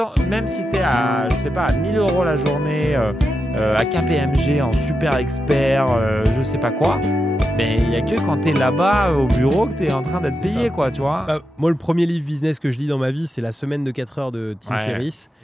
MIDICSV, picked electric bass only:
0, 0, Header, 1, 2, 480
1, 0, Start_track
1, 0, Tempo, 761421
1, 104, Time_signature, 4, 2, 24, 8
1, 9149, End_track
2, 0, Start_track
2, 0, Title_t, "Picked electric bass"
2, 0, Program_c, 0, 34
2, 105, Note_on_c, 0, 36, 89
2, 297, Note_off_c, 0, 36, 0
2, 457, Note_on_c, 0, 36, 86
2, 583, Note_on_c, 0, 48, 92
2, 592, Note_off_c, 0, 36, 0
2, 775, Note_off_c, 0, 48, 0
2, 820, Note_on_c, 0, 36, 86
2, 1014, Note_off_c, 0, 36, 0
2, 1064, Note_on_c, 0, 31, 77
2, 1308, Note_off_c, 0, 31, 0
2, 1308, Note_on_c, 0, 36, 76
2, 1690, Note_off_c, 0, 36, 0
2, 1783, Note_on_c, 0, 35, 75
2, 1975, Note_off_c, 0, 35, 0
2, 2023, Note_on_c, 0, 36, 83
2, 2407, Note_off_c, 0, 36, 0
2, 2503, Note_on_c, 0, 40, 91
2, 2696, Note_off_c, 0, 40, 0
2, 2743, Note_on_c, 0, 40, 75
2, 2936, Note_off_c, 0, 40, 0
2, 2985, Note_on_c, 0, 38, 92
2, 3177, Note_off_c, 0, 38, 0
2, 3223, Note_on_c, 0, 36, 77
2, 3608, Note_off_c, 0, 36, 0
2, 3707, Note_on_c, 0, 30, 77
2, 3898, Note_off_c, 0, 30, 0
2, 3945, Note_on_c, 0, 31, 86
2, 4137, Note_off_c, 0, 31, 0
2, 4313, Note_on_c, 0, 31, 83
2, 4405, Note_off_c, 0, 31, 0
2, 4432, Note_on_c, 0, 43, 99
2, 4664, Note_on_c, 0, 31, 84
2, 4673, Note_off_c, 0, 43, 0
2, 4856, Note_off_c, 0, 31, 0
2, 4908, Note_on_c, 0, 38, 86
2, 5099, Note_off_c, 0, 38, 0
2, 5152, Note_on_c, 0, 43, 85
2, 5533, Note_off_c, 0, 43, 0
2, 5629, Note_on_c, 0, 36, 86
2, 5819, Note_off_c, 0, 36, 0
2, 5866, Note_on_c, 0, 38, 94
2, 6249, Note_off_c, 0, 38, 0
2, 6352, Note_on_c, 0, 40, 86
2, 6541, Note_off_c, 0, 40, 0
2, 6590, Note_on_c, 0, 40, 97
2, 6780, Note_off_c, 0, 40, 0
2, 6823, Note_on_c, 0, 38, 89
2, 7016, Note_off_c, 0, 38, 0
2, 7064, Note_on_c, 0, 36, 74
2, 7448, Note_off_c, 0, 36, 0
2, 7539, Note_on_c, 0, 36, 88
2, 7733, Note_off_c, 0, 36, 0
2, 9149, End_track
0, 0, End_of_file